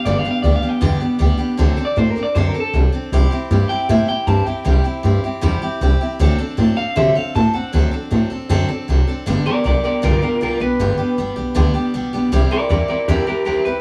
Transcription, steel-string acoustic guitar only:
\new Staff \with { instrumentName = "Steel-string acoustic guitar" } { \time 4/4 \key g \major \tempo 4 = 156 <g, d g b d' g'>8 <g b d' g'>8 <g b d' g'>8 <g b d' g'>8 <g, d g b d' g'>8 <g b d' g'>8 <g b d' g'>8 <g b d' g'>8 | <d fis c' d' a'>8 <c' d' a'>8 <fis c' d' a'>8 <c' d' a'>8 <d fis c' d' a'>8 <c' d' a'>8 <fis c' d' a'>8 <c' d' a'>8 | <c g c' e' g'>8 <c' e' g'>8 <g c' e' g'>8 <c' e' g'>8 <c g c' e' g'>8 <c' e' g'>8 <g c' e' g'>8 <c' e' g'>8 | <c g c' e' g'>8 <c' e' g'>8 <g c' e' g'>8 <c' e' g'>8 <c g c' e' g'>8 <c' e' g'>8 <g c' e' g'>8 <c' e' g'>8 |
<d fis c' d' a'>8 <c' d' a'>8 <fis c' d' a'>8 <c' d' a'>8 <d fis c' d' a'>8 <c' d' a'>8 <fis c' d' a'>8 <c' d' a'>8 | <d fis c' d' a'>8 <c' d' a'>8 <fis c' d' a'>8 <c' d' a'>8 <d fis c' d' a'>8 <c' d' a'>8 <fis c' d' a'>8 <c' d' a'>8 | <g, d g b d' g'>8 <g b d' g'>8 <g b d' g'>8 <g b d' g'>8 <g, d g b d' g'>8 <g b d' g'>8 <g b d' g'>8 <g b d' g'>8 | <g, d g b d' g'>8 <g b d' g'>8 <g b d' g'>8 <g b d' g'>8 <g, d g b d' g'>8 <g b d' g'>8 <g b d' g'>8 <g b d' g'>8 |
<c g c' e' g'>8 <c' e' g'>8 <g c' e' g'>8 <c' e' g'>8 <c g c' e' g'>8 <c' e' g'>8 <g c' e' g'>8 <c' e' g'>8 | }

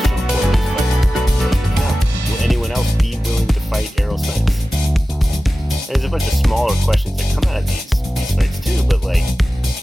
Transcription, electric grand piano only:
\new Staff \with { instrumentName = "Electric grand piano" } { \time 4/4 \key b \dorian \tempo 4 = 122 <fis a b d' a'>8. <fis a b d' gis''>4. <fis a b d' a'>16 r16 <fis a b d' a'>4~ <fis a b d' a'>16 | r1 | r1 | r1 |
r1 | }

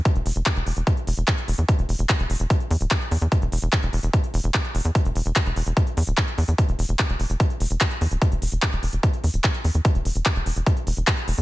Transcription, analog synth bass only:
\new Staff \with { instrumentName = "Analog synth bass" } { \clef bass \time 4/4 \key c \major \tempo 4 = 147 r16 e,,16 e,,16 e,,16 r16 e,,16 e,,16 e,,16 r8 e,,16 e,,16 r8 e,,16 e,16 | r16 e,,16 e,,16 e,,16 r16 e,,16 e,,16 e,,16 r8 e,16 d,,16 r8 e,16 e,16 | r16 e,,16 e,,16 e,,16 r16 e,,16 e,,16 e,,16 r8 e,,16 e,,16 r8 e,,16 e,16 | r16 e,,16 e,,16 e,,16 r16 e,,16 e,,16 e,,16 r8 e,16 d,,16 r8 e,16 e,16 |
r16 e,,16 e,,16 e,,16 r16 e,,16 e,,16 e,,16 r8 e,,16 e,,16 r8 e,16 d,,16 | r16 e,,16 e,,16 e,,16 r16 e,,16 e,,16 e,,16 r8 e,16 d,,16 r8 e,16 e,16 | r16 e,,16 e,,16 e,,16 r16 e,,16 e,,16 e,,16 r8 e,,16 e,,16 r8 e,,16 e,16 | }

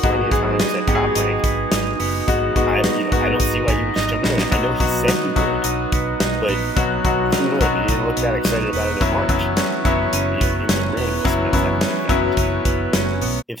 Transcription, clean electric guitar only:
\new Staff \with { instrumentName = "Clean electric guitar" } { \time 4/4 \key gis \minor \tempo 4 = 107 fis8 fis8 dis'8 b8 dis'8 b8 dis'8 b8 | fis8 fis8 dis'8 b8 dis'8 b8 dis'8 b8 | fis8 fis8 dis'8 b8 dis'8 b8 dis'8 b8 | fis8 fis8 dis'8 b8 dis'8 b8 dis'8 b8 |
e8 e8 cis'8 b8 cis'8 b8 cis'8 b8 | e8 e8 cis'8 b8 cis'8 b8 cis'8 b8 | }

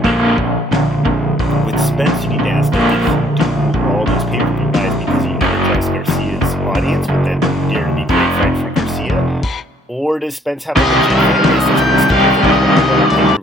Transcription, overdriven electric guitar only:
\new Staff \with { instrumentName = "Overdriven electric guitar" } { \clef bass \time 4/4 \key bes \major \tempo 4 = 90 <bes, d bes>8 <bes, d>8 <bes, d>8 <bes, d>8 <bes, d>8 <bes, d>8 <bes, d>8 <bes, d>8 | <bes, d bes>8 <bes, d>8 <bes, d>8 <bes, d>8 <bes, d>8 <bes, d>8 <bes, d>8 <bes, d>8 | <ges, des ges>8 <ges, des>8 <ges, des>8 <ges, des>8 <ges, des>8 <ges, des>8 <ges, des>8 <ges, des>8 | <f, c f>8 <f, c>8 <f, c>8 <f, c>8 r2 |
<c ees g ees' g'>2 <c ees g ees' g'>2 | }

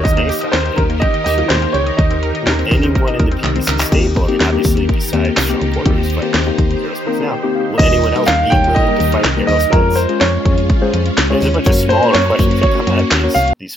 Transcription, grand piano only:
\new Staff \with { instrumentName = "Grand piano" } { \time 4/4 \key c \phrygian \tempo 4 = 124 ees''4 c''8 bes'8 ees''8 ees''8 c''8 des''8 | ees''2. r4 | r1 | r1 |
ees''4 f''8 g''8 ees''4. ees''8 | bes'8 c''8 des''2~ des''8 r8 | r8 c''8 des''4 des''4 r8 f''8 | }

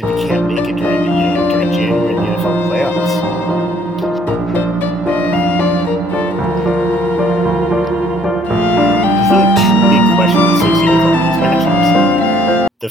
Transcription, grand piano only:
\new Staff \with { instrumentName = "Grand piano" } { \time 4/4 \key bes \major \tempo 4 = 113 bes,,8 <f f' d''>4 <f f' d''>8 f,8 <f f' d''>4 <f f' d''>8 | a,,8 <f f' ees''>4 <f f' ees''>8 a,,8 <f f' ees''>4 <f f' ees''>8 | bes,,8 <f f' d''>4 <f f' d''>8 f,8 <f f' d''>4 <f f' d''>8 | d,8 <f f' d''>4 <f f' d''>8 d,8 <f f' d''>4 <f f' d''>8 |
\key g \dorian bes,,8 <g f' d''>4 <g f' d''>8 bes,,8 <g f' d''>4 <g f' d''>8 | bes,,8 <g e' c''>4 <g e' c''>8 a,,8 <c' f' c''>4 <c' f' c''>8 | }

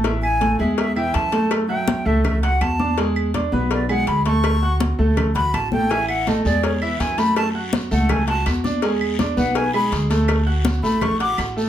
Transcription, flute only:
\new Staff \with { instrumentName = "Flute" } { \time 4/4 \key a \major \tempo 4 = 164 r8 gis''4 e''8 e''8 g''8 a''4 | r8 g''4 e''8 e''8 fis''8 a''4 | r2 d''8 fis''8 b''8 cis'''8~ | cis'''4 r4. b''8 a''8 g''8 |
gis''8 fis''8 dis''8 d''8 cis''8 e''8 gis''8 b''8 | a''8 r4 fis''8 gis''8 a''8 r4 | r4. fis''8 gis''8 b''8 r4 | r4. b''8 cis'''8 d'''8 r4 | }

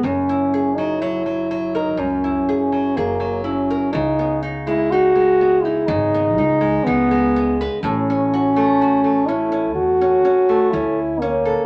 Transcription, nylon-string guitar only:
\new Staff \with { instrumentName = "Nylon-string guitar" } { \time 4/4 \key fis \mixolydian \tempo 4 = 62 << { r16 e'16 gis'8 fis16 r16 fis16 ais'8 e'16 gis'8 gis'8 e'16 ais'16 | r16 b16 dis'8 dis'8 b16 dis'8 b16 dis'8 dis'8 b16 b'16 | r16 cis'16 fis'8 fis'8 cis'16 cis'8 cis'16 cis'8 cis'8 cis'16 a'16 | } \\ { fis,8. fis16 r16 fis16 r8 fis,8. fis8 fis8. | cis8. gis8 gis8. cis8. gis8 gis8. | a,8. a8 a4. a8 r8. | } >> }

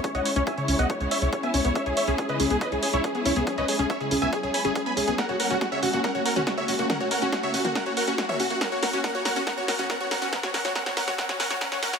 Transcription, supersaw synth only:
\new Staff \with { instrumentName = "Supersaw synth" } { \time 4/4 \key fis \mixolydian \tempo 4 = 140 cis''16 <dis'' fis''>16 cis''16 cis''16 <e'' gis''>16 cis''16 cis''16 <dis'' fis''>16 cis''16 cis''16 <cis'' e''>16 cis''16 cis''16 <e'' gis''>16 cis''16 cis''16 | <cis'' e''>16 gis'16 <cis'' e''>16 gis'16 gis'16 <b' dis''>16 gis'16 gis'16 <b' dis''>16 gis'16 gis'16 <e' cis''>16 gis'16 gis'16 <e' cis''>16 gis'16 | gis'16 <b' dis''>16 gis'16 gis'16 <cis'' e''>16 gis'16 gis'16 <e'' gis''>16 gis'16 gis'16 <gis'' b''>16 gis'16 gis'16 <gis'' b''>16 gis'16 gis'16 | <ais' fis''>16 fis'16 <ais' fis''>16 fis'16 fis'16 <cis'' e''>16 fis'16 fis'16 <ais' fis''>16 fis'16 <ais' fis''>16 fis'16 fis'16 <cis'' e''>16 fis'16 fis'16 |
<ais' fis''>16 fis'16 <ais' fis''>16 fis'16 fis'16 <cis'' e''>16 fis'16 fis'16 <ais' fis''>16 fis'16 <ais' fis''>16 fis'16 fis'16 <cis'' e''>16 fis'16 fis'16 | <ais' fis''>16 fis'16 <ais' fis''>16 fis'16 <ais' fis''>16 fis'16 <ais' fis''>16 fis'16 <ais' fis''>16 fis'16 <ais' fis''>16 fis'16 <ais' fis''>16 fis'16 <ais' fis''>16 fis'16 | <ais' fis''>16 fis'16 <ais' fis''>16 fis'16 <ais' fis''>16 fis'16 <ais' fis''>16 fis'16 <ais' fis''>16 fis'16 <ais' fis''>16 fis'16 <ais' fis''>16 fis'16 <ais' fis''>16 fis'16 | }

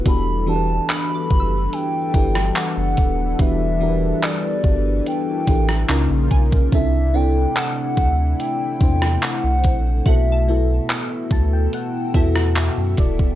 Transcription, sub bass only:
\new Staff \with { instrumentName = "Sub bass" } { \clef bass \time 4/4 \key e \minor \tempo 4 = 72 e,,4 r8 fis,,8 r8 g,,8 r16 fis,,16 dis,,8 | e,,4 r8 g,,8 r8 a,,8 cis,16 ais,,16 b,,8 | c,4 r8 d,8 r8 e,8 r16 c,16 ais,,8 | b,,4 r8 d,8 r8 e,8. fis,16 dis,,8 | }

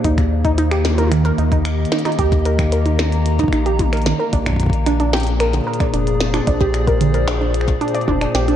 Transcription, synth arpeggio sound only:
\new Staff \with { instrumentName = "Synth arpeggio sound" } { \time 4/4 \key ees \major \tempo 4 = 112 ees'16 r8 ees'16 ees'16 g'16 r16 bes'16 ees16 bes'16 ees'16 ees'16 r8 ees'16 ees'16 | g'16 r16 bes'16 ees16 bes'16 ees'16 ees'16 r8 ees'16 ees'16 g'16 r16 bes'16 ees16 bes'16 | d'16 d'16 r8 d'16 d'16 g'16 r16 bes'16 d16 bes'16 d'16 d'16 r8 d'16 | d'16 g'16 r16 bes'16 d16 bes'16 d'16 d'16 r8 d'16 d''16 d'16 d'16 g'16 d'16 | }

